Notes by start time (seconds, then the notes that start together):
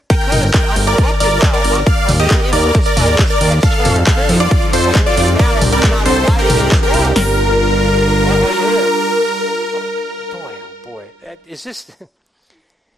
0.10 A#4 G5, kick, closed hi-hat
0.21 closed hi-hat
0.32 G1, open hi-hat, mid tom
0.43 closed hi-hat
0.54 A#4 G5, kick, clap, closed hi-hat
0.76 G1, open hi-hat
0.87 A#4 D5
0.98 kick, closed hi-hat
1.09 closed hi-hat
1.20 G1 A#4 D5, open hi-hat
1.31 closed hi-hat
1.42 kick, clap, closed hi-hat
1.53 A#4 D5
1.64 G1, open hi-hat
1.75 closed hi-hat
1.86 D5 F5, kick, closed hi-hat
1.98 closed hi-hat
2.09 D#2, open hi-hat, mid tom
2.20 G4 D#5, closed hi-hat
2.31 kick, clap, closed hi-hat
2.53 D#2 A#4 D5, open hi-hat
2.64 closed hi-hat
2.75 kick, closed hi-hat
2.86 A#4 D5, closed hi-hat
2.97 D#2, open hi-hat, mid tom
3.19 kick, clap, closed hi-hat
3.30 A#4 D5
3.41 D#2, open hi-hat
3.52 closed hi-hat
3.63 F3 C4 D#4 A4 F5, kick, closed hi-hat
3.74 closed hi-hat
3.85 F2, open hi-hat, mid tom
3.96 closed hi-hat
4.07 A4 F5, kick, clap, closed hi-hat
4.29 F2, open hi-hat
4.40 F4 D5, closed hi-hat
4.51 kick, closed hi-hat
4.62 closed hi-hat
4.73 F2 A4 C5, open hi-hat
4.84 closed hi-hat
4.95 kick, clap, closed hi-hat
5.06 F4 D5
5.17 F2, open hi-hat
5.28 closed hi-hat
5.39 C3 D4 G4 A#4 D5, kick, closed hi-hat
5.50 closed hi-hat
5.61 C2, open hi-hat, mid tom
5.72 A#4 D5
5.84 kick, clap, closed hi-hat
6.06 C2 A4 C5, open hi-hat
6.28 kick, closed hi-hat
6.39 G4 A#4, closed hi-hat
6.50 C2, open hi-hat, mid tom
6.72 kick, clap, closed hi-hat
6.83 G4 A#4
6.94 C2, open hi-hat
7.05 closed hi-hat
7.16 G1 G3 D4 F4 A#4, snare, open hi-hat